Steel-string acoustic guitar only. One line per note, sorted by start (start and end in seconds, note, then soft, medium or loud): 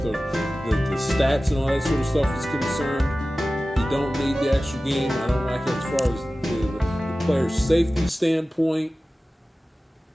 0.00 0.30 G2 medium
0.00 0.72 G3 medium
0.00 0.14 C4 medium
0.00 0.33 E4 medium
0.15 0.53 C4 medium
0.33 0.68 E3 medium
0.33 1.85 E4 medium
0.54 0.70 C4 medium
0.72 1.06 C3 medium
0.72 1.29 G3 medium
0.92 1.66 C4 medium
1.10 1.44 E3 medium
1.30 2.25 G3 medium
1.48 1.82 G2 medium
1.67 2.05 C4 medium
1.86 2.20 E3 medium
1.86 2.24 E4 medium
2.06 2.22 C4 medium
2.25 2.59 G2 medium
2.25 2.82 B3 medium
2.44 3.20 D4 medium
2.62 2.96 D3 medium
2.83 3.75 B3 medium
3.01 3.35 G2 medium
3.21 3.57 D4 medium
3.39 3.73 D3 medium
3.39 4.93 G4 medium
3.58 3.75 D4 medium
3.77 4.11 G2 medium
3.77 4.34 B3 medium
3.97 4.72 D4 medium
4.16 4.50 D3 medium
4.36 5.28 B3 medium
4.54 4.88 G2 medium
4.74 5.10 D4 medium
4.92 5.26 D3 medium
4.92 5.28 G4 medium
5.12 5.28 D4 medium
5.30 5.64 C3 medium
5.30 5.86 G3 medium
5.50 6.62 C4 medium
5.67 6.01 E3 medium
5.87 6.82 G3 medium
6.06 6.40 G2 medium
6.44 6.78 E3 medium
6.63 6.80 C4 medium
6.81 7.16 F2 medium
6.81 7.20 F3 medium
6.81 7.39 A3 medium
6.81 7.00 C4 medium
6.81 8.09 F4 medium
7.02 8.09 C4 medium
7.20 7.54 F3 medium
7.40 8.09 A3 soft
7.59 7.93 C3 medium
7.97 8.09 F3 medium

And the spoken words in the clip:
the, the the stats and all that sort of stuff is concerned. You don't need the extra game. I don't like it as far as the the, the player's safety standpoint.